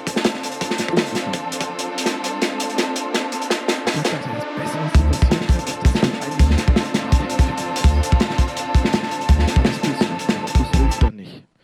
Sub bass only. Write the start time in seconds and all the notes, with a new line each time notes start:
0.61 D2
2.06 D2
3.50 D2
4.95 D2
6.39 D2
7.84 D2
9.29 D2
10.73 A1